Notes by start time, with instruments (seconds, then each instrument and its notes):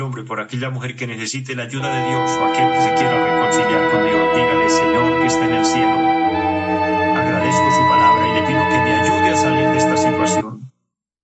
1.80 cello E2, viola E4, violin B4 G5
2.99 violin F#5
4.11 violin E5
5.20 violin G5
6.31 cello F#2, viola D#4, violin A4 A5
7.39 violin B5
8.47 violin A5